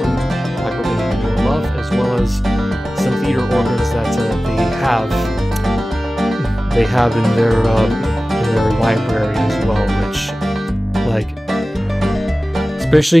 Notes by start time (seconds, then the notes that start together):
0.03 F1 F2 C4 F4 A4
0.17 C4 E4 C5
0.30 C2 F3 A3 C4 F4 G4 C5 D5 A5
0.44 C4 D4 B4
0.57 A#1 C3 F4 C5
0.71 A3 F4 G4
0.84 A1 F3 A3 C4 F4 A4 C5 A5
0.98 A3 E4 C5
1.11 G1 G2 A#3 D4 G4
1.24 G3 D4 A#4
1.37 G3 A#3 D4 G4 D5 G5
1.51 G3
1.64 D2 D3 D4
1.78 G4
1.90 G3 A#3 D4 G4 D5 G5
2.04 G3 D4 G4
2.17 G1 G2 D4
2.44 G3 A#3 D4 G4 D5 G5
2.58 G3
2.71 D2 D3 G4 D5
2.85 D4 A#4
2.97 G3 A#3 D4 G4 C5 D5 G5
3.11 G4 A4
3.24 G1 G2 D4 A#4
3.38 G4
3.51 G3 A#3 D4 F4 G4 D5 G5
3.65 G3 D4 G4 A4
3.78 D2 D3 G4 A#4
3.91 D4
4.04 G3 A#3 D4 G4 D5 G5
4.17 G4 A#4
4.30 F1 F2 C4 A4
4.45 A3 C5
4.57 F3 A3 C4 F4 C5 D5 A5
4.72 G4 B4
4.84 A#1 C3 A3 C5
4.98 C4 F4
5.10 A1 F3 A3 C4 F4 A4 C5 A5
5.24 C4 F4 G4 C5
5.37 G1 G2 D4 A#4
5.51 G4 A4
5.64 G3 A#3 D4 F4 G4 D5 G5
5.78 G3 D4 G4
5.91 D2 D3 D4 G4 A#4
6.04 D4
6.17 G3 A#3 D4 G4 D5 G5
6.31 D4 G4
6.44 G1 G2 D4
6.58 G3
6.71 G3 A#3 D4 G4 D5 G5
6.84 D4 G4
6.97 D2 D3 G3 G4 D5
7.11 D4 A#4
7.24 G3 A#3 D4 G4 C5 D5 G5
7.37 C4 D4 G4 A4
7.50 G1 G2 D4 A#4
7.64 G3 A#3 G4
7.76 G3 A#3 D4 F4 G4 D5 G5
7.90 C4 D4 G4 A4
8.03 D2 D3 G3 D4 A#4
8.17 F3 D4
8.29 G3 A#3 D4 G4 D5 G5
8.43 D4 G4 A#4
8.56 F1 F2 C4 A4
8.70 A3 E4 C5
8.81 C2 F3 A3 C4 F4 C5 D5 A5
8.96 A3 D4 B4
9.09 A#1 C3 F4 C5
9.23 A3 F4
9.34 A1 F3 A3 C4 F4 A4 C5 A5
9.49 E4 F4 C5
9.61 G1 G2 A#3 D4 G4
9.75 D4 G4 A#4
9.87 G3 A#3 D4 G4 D5 G5
10.01 G3 D4 G4
10.14 D2 D3 G4
10.28 D4
10.41 G3 A#3 D4 G4 D5 G5
10.56 G4
10.68 G1 G2
10.94 G3 A#3 D4 G4 D5 G5
11.08 D4 G4
11.21 D2 D3
11.37 D5
11.48 G3 A#3 D4 G4 D5 E5 G5
11.62 D4 G4 C5
11.75 G1 G2 A#4
11.89 D5
12.01 G3 A#3 D4 G4 D5 F5 G5
12.15 D#5
12.28 D2 D3 E5
12.43 G4
12.54 G3 A#3 D4 G4 A#4 D5 G5
12.69 D5
12.80 C2 C3 E5
12.94 D5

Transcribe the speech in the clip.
organs pipe organs we know and love as well as some theater organs that uh, they have they have in their um, in their library as well which like especially